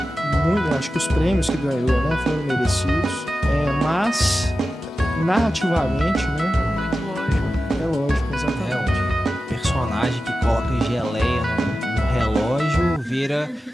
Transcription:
Already playing: E3 G#3 B3 E4
0.16 E3 G#3 B3 E4 E5, muted upright bass stroke, closed hi-hat
0.32 E2 B2 E3 G#3 B3 E4, kick, closed hi-hat
0.55 E3 G#3 B3 E4 B4
0.71 E3 G#3 B3 E4, snare, closed hi-hat
0.94 E3 G#3 B3 E4 B4, muted upright bass stroke, closed hi-hat
1.10 B1 E2 B2 E3 G#3 B3 E4, kick, closed hi-hat
1.32 E3 G#3 B3 E4, kick
1.49 E3 G#3 B3 E4, snare, closed hi-hat
1.71 E3 G#3 B3 E4, muted upright bass stroke, closed hi-hat
1.87 B1 B2 D#3 A3 B3 F#4 C#5, kick, closed hi-hat
2.10 A3 B3 F#4 B4
2.25 D#3 A3 B3 F#4, snare, closed hi-hat
2.48 A3 B3 F#4 F#5, muted upright bass stroke, closed hi-hat
2.64 F#2 B2 D#3 A3 B3 F#4 D#5, kick, closed hi-hat
2.87 A3 B3 F#4 D#5, kick
3.03 D#3 A3 B3 B4, snare, closed hi-hat
3.25 A3 B3 F#4 D#5, muted upright bass stroke, closed hi-hat
3.42 B1 B2 D#3 A3 B3 F#4, kick, closed hi-hat
3.64 A3 B3 F#4 C#5
3.81 D#3 A3 B3 F#4, snare, closed hi-hat
4.04 A3 B3 F#4 D#5, muted upright bass stroke, closed hi-hat
4.20 F#2 B2 D#3 A3 B3 F#4, kick, closed hi-hat
4.43 A3 B3 F#4, kick
4.59 D#3 A3 B3 F#4, snare, closed hi-hat
4.82 A3 B3 F#4, muted upright bass stroke, closed hi-hat
4.98 E2 B2 E3 G#3 B3 E4 C#5, kick, closed hi-hat
5.21 E3 G#3 B3 E4 B4, muted upright bass stroke
5.37 D#2 E3 G#3 B3 E4, snare, closed hi-hat
5.60 E3 G#3 B3 E4 F#5, closed hi-hat
5.76 C#2 E2 B2 E3 G#3 B3 E4 E5, kick, closed hi-hat
5.99 E3 G#3 B3 E4 E5, muted upright bass stroke, kick
6.15 B1 E3 G#3 B3 E4 F#5, snare, closed hi-hat
6.37 E3 G#3 B3 E4 E5, muted upright bass stroke, closed hi-hat
6.54 A1 A2 E3 A3 C#4 E4, kick, closed hi-hat
6.76 A3 C#4 E4 B4
6.92 E3 A3 C#4, snare, closed hi-hat
7.15 A3 C#4 E4 B4, muted upright bass stroke, closed hi-hat
7.31 G#1 A2 E3 A3 C#4 E4, kick, closed hi-hat
7.53 A3 C#4 E4, kick
7.70 A1 E3 A3 C#4 E4, snare, closed hi-hat
7.93 A3 C#4 E4, muted upright bass stroke, closed hi-hat
8.09 B1 B2 D#3 A3 B3 F#4 C#5, kick, closed hi-hat
8.31 A3 B3 F#4 B4
8.47 D#3 A3 B3 F#4, snare, closed hi-hat
8.70 A3 B3 F#4 F#5, muted upright bass stroke, closed hi-hat
8.86 F#2 B2 D#3 A3 B3 F#4 D#5, kick, closed hi-hat
9.09 A3 B3 F#4 D#5, kick
9.25 D#3 A3 B3 F#4 B4, snare, closed hi-hat
9.47 A3 B3 F#4, muted upright bass stroke, closed hi-hat
9.64 E2 B2 E3 G#3 B3 E4 C#5, kick, closed hi-hat
9.87 E3 G#3 B3 E4 B4
10.03 E3 G#3 B3 E4, snare, closed hi-hat
10.26 E3 G#3 B3 E4 F#5, muted upright bass stroke, closed hi-hat
10.42 B1 E2 B2 E3 G#3 B3 E4 E5, kick, closed hi-hat
10.65 E3 G#3 B3 E4, kick
10.80 E3 G#3 B3 E4, snare, closed hi-hat
11.03 E3 G#3 B3 E4, muted upright bass stroke, snare
11.19 E2 B2 E3 G#3 B3 E4 C#5, kick, closed hi-hat
11.42 E3 G#3 B3 E4 B4
11.57 E3 G#3 B3 E4, snare, closed hi-hat
11.80 E3 G#3 B3 E4 F#5, muted upright bass stroke, closed hi-hat
11.96 B1 E2 B2 E3 G#3 B3 E4 E5, kick, closed hi-hat
12.19 E3 G#3 B3 E4 E5, kick
12.34 E3 G#3 B3 E4 F#5, snare, closed hi-hat
12.58 E3 G#3 B3 E4 E5, muted upright bass stroke, closed hi-hat
12.73 E2 B2 E3 G#3 B3 E4, kick, closed hi-hat

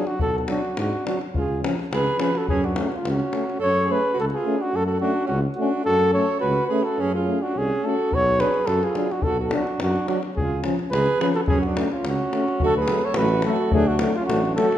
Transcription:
0.06 D4 F#4, davul high
0.17 F#4, davul low
0.21 B1 A4
0.33 F#4
0.39 A4
0.47 F#3 D4 F#4, davul high
0.65 davul high
0.76 G#2 D4 F#4, davul high
0.93 davul high
1.04 F#3 D4 F#4, davul high
1.21 davul high
1.31 C#2 F4, davul low
1.38 G#4
1.61 F3 C#4, davul high
1.79 davul high
1.91 C#2 G#4 B4, davul high
2.07 davul high
2.18 F3 C#4 G#4, davul high
2.22 B4
2.35 F#4 A4, davul high
2.48 F#2 C#4 G#4, davul low
2.64 D4 F#4, davul high
2.76 A3 C#4, davul high
2.91 C#4, davul high
2.95 F4
3.05 C#2 C#4, davul high
3.10 F#4
3.20 davul high
3.31 A3 C#4, davul high
3.50 davul high
3.59 F#2 A4 C#5
3.86 A3 C#4 G#4
3.92 B4
4.14 F#4
4.18 C#2 A4
4.30 F4 G#4
4.45 A3 C#4
4.57 D4
4.62 F#4
4.71 F#2 F#4
4.76 A4
4.86 F#4 A4
5.00 A3 C#4 D4 F#4
5.25 C#4 F#4
5.30 C#2
5.55 A3 D4 F#4
5.60 C#4
5.85 F#2 F#4 A4
6.13 A3 C#4 A4 C#5
6.40 C#2 F#4 B4
6.67 A3 G#4 B4
6.71 C#4
6.83 F#4 A4
6.98 F#2 C#4 G#4
7.15 F4 G#4
7.27 A3 C#4
7.41 D4 F#4
7.55 C2 C#4 G#4
7.83 A3 C#4 F#4 A4
8.12 B1 F#4 C#5, davul low
8.40 F#3 D4 G#4 B4, davul high
8.54 davul high
8.66 F#2 F#4 A4, davul high
8.83 F4 G#4, davul high
8.95 F#3 D4, davul high
9.11 D4 F#4, davul high
9.22 B1 F#4 A4, davul low
9.39 F#4
9.43 A4
9.51 F#3 D4, davul high
9.56 F#4
9.67 davul high
9.79 F#2 D4 F#4, davul high
9.96 davul high
10.07 F#3 D4 F#4, davul high
10.23 davul high
10.36 C#2 F4 G#4, davul low
10.64 F3 C#4, davul high
10.79 davul high
10.91 C#2 G#4 B4, davul high
11.06 davul high
11.20 F3 C#4 G#4 B4, davul high
11.34 F#4 A4, davul high
11.48 F#2 C#4 G#4, davul low
11.61 D4 F#4, davul high
11.76 A3 C#4, davul high
11.91 C#4 F4, davul high
12.04 C#2 C#4, davul high
12.08 F#4
12.19 davul high
12.32 A3 C#4, davul high
12.48 davul high
12.60 D2 F#3 A3 F#4, davul low
12.65 A4
12.77 G#4 B4
12.88 F#3 A3, davul high
13.01 C#5, davul high
13.05 A4
13.14 A1 F#3 A3 F#4 B4, davul high
13.29 davul high
13.42 F#3 F#4 A4, davul high
13.46 A3
13.56 davul high
13.71 D2 F#3 A3 G#4, davul low
13.76 D4
13.88 D4 F#4
13.99 F#3 A3, davul high
14.15 C#4 F4, davul high
14.26 A1 F#3 A3 F#4, davul high
14.31 D4
14.45 davul high
14.55 F#3 A3 A4, davul high
14.60 F#4
14.72 davul high

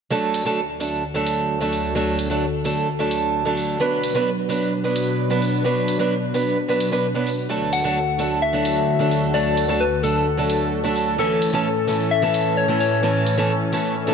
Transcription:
0.10 D2 D3 F#3 A3 D4 F#4 A4
0.34 open hi-hat
0.45 F#3 A3 D4 A4
0.80 F#3 A3 D4 A4, open hi-hat
1.14 F#3 A3 D4 A4
1.27 open hi-hat
1.60 F#3 A3 D4 A4
1.73 open hi-hat
1.95 F#3 A3 D4 A4
2.19 open hi-hat
2.30 F#3 A3 D4 A4
2.64 F#3 A3 D4 A4, open hi-hat
2.99 F#3 A3 D4 A4
3.11 open hi-hat
3.45 F#3 A3 D4 A4
3.57 open hi-hat
3.80 B2 F#3 B3 D4 B4
4.04 open hi-hat
4.14 F#3 B3 D4 B4
4.49 F#3 B3 D4 B4, open hi-hat
4.84 F#3 B3 D4 B4
4.96 open hi-hat
5.30 F#3 B3 D4 B4
5.42 open hi-hat
5.64 F#3 B3 D4 B4
5.88 open hi-hat
5.99 F#3 B3 D4 B4
6.34 F#3 B3 D4 B4, open hi-hat
6.68 F#3 B3 D4 B4
6.80 open hi-hat
6.91 F#3 B3 D4 B4
7.15 F#3 B3 D4 B4
7.27 open hi-hat
7.49 D2 D3 F#3 A3 D4 F#4 A4
7.73 F#5, open hi-hat
7.84 F#3 A3 D4 A4
8.18 F#3 A3 D4 A4, open hi-hat
8.42 E5
8.53 F#3 A3 D4 A4
8.65 open hi-hat
8.99 F#3 A3 D4 A4
9.11 open hi-hat
9.34 F#3 A3 D4 A4 D5
9.57 open hi-hat
9.68 F#3 A3 D4 A4
9.80 B4
10.03 F#3 A3 D4 A4, open hi-hat
10.38 F#3 A3 D4 A4
10.50 open hi-hat
10.84 F#3 A3 D4 A4
10.96 open hi-hat
11.18 A2 E3 A3 C#4 A4
11.42 open hi-hat
11.53 E3 A3 C#4 A4
11.87 E3 A3 C#4 A4, open hi-hat
12.11 E5
12.22 E3 A3 C#4 A4
12.34 open hi-hat
12.57 C#5
12.68 E3 A3 C#4 A4
12.80 C#5, open hi-hat
13.03 E3 A3 C#4 A4
13.27 open hi-hat
13.38 E3 A3 C#4 A4
13.72 E3 A3 C#4 A4, open hi-hat
13.96 swell
14.07 E3 A3 C#4 A4

